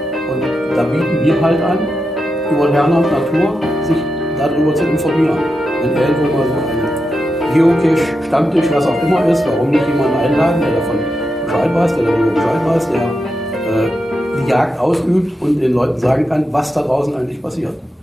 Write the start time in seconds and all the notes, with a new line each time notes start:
Already playing: C2 C3 D#4 G4 C5 D5
0.12 D#4 G4 C5
0.41 D#4 G4 A#4 D5
0.70 D#4 G4 C5
0.99 D#4 G4 C5
1.29 C2 C3 D#4 G4 D5
1.58 D#4 G4 C5
1.87 D#4 G4 C5
2.16 D#4 G4 C5 D#5
2.45 D#4 G4 A4
2.74 D#4 G4 C5
3.03 D#4 G4 D5
3.32 D#4 G4 C5
3.61 D#2 D#3 D#4 F4 G4 D5
3.91 D#4 F4 G4 D5
4.20 D#4 F4 G4
4.49 D#4 F4 G4
4.77 D#4 F4 G4 C5
5.07 D#4 F4 G4 A#4
5.36 D#4 F4 A4
5.65 D#4 F4 G4 C5
5.95 D#2 D#3 D#4 F4 A#4 D5
6.24 D#4 F4 G4 D5
6.53 D#4 F4 A4
6.82 D#4 F4 A#4
7.11 D#4 F4 G4 C5
7.40 D#4 F4 A4 A#4
7.69 D#4 F4 G4
7.99 D2 D3 D4 F4 A#4
8.57 D4 F4 C5 D5
8.72 F5
8.86 D4 F4 A#4
9.16 D4 F4 A4 D#5
9.45 D4 F4 G4 D5
9.74 D4 F4 A#4 D5
10.03 D4 F4 A4
10.32 D2 D3 D4 F4 A4 C5
10.61 D4 F4 A#4 D5
10.90 D4 F4 C5
11.20 D4 F4 A#4
11.49 D4 F4 A4 A#4
11.78 D4 F4 A#4
12.07 D4 F4 A#4
12.36 D4 F4 A4
12.65 D4 F4 A4
12.94 G1 G2 A#3 F4 G4
13.24 A#3 F4 G4 D5
13.53 A#3 F4 A#4 C5
13.82 A#3 F4 G4 A#4
14.11 A#3 F4 G4
14.41 A#3 F4 A4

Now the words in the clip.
und da bieten wir halt an, über Lerner und Natur sich darüber zu informieren. Wenn irgendwo mal so eine Geocache, Stammtisch, was auch immer ist, warum nicht jemanden einladen, der davon Bescheid weiß, der darüber Bescheid weiß, der äh, die Jagd ausübt und den Leuten sagen kann, was da draußen eigentlich passiert.